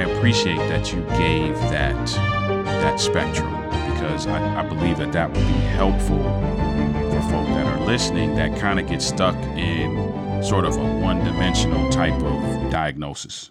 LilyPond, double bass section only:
\new Staff \with { instrumentName = "Double bass section" } { \clef bass \time 6/8 \key aes \lydian \tempo 4. = 113 aes,,8 aes,,8 r8 aes,,8 aes,,8 aes,,8 | bes,,8 bes,,8 r8 bes,,8 bes,,8 bes,,8 | g,,8 g,,8 r8 g,,8 g,,8 g,,8 | ees,8 ees,8 r8 ees,8 ees,8 ees,8 |
aes,,8 aes,,8 r8 d,8 d,8 d,8 | \key g \mixolydian g,,8 g,,8 g,,8 g,,8 g,,8 g,,8 | d,8 d,8 d,8 d,8 d,8 d,8 | a,,8 a,,8 a,,8 a,,8 a,,8 a,,8 |
c,8 c,8 c,8 c,8 c,8 c,8 | g,,8 g,,8 g,,8 g,,8 g,,8 g,,8 | a,,8 a,,8 a,,8 a,,8 a,,8 a,,8 | c,8 c,8 c,8 c,8 c,8 c,8 | }